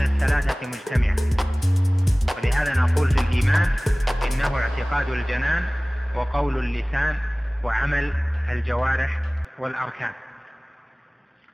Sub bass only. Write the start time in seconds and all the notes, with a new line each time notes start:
Already playing: C#2
0.42 A1
0.95 D2
1.62 F#2
2.21 D2
2.74 E2
3.41 G2
3.64 E1
3.86 E1
4.53 B1
6.32 A1
8.12 D2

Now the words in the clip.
الثلاثة مجتمعة ولهذا نقول في الإيمان إنه اعتقاد الجنان وقول اللسان وعمل الجوارح والأركان.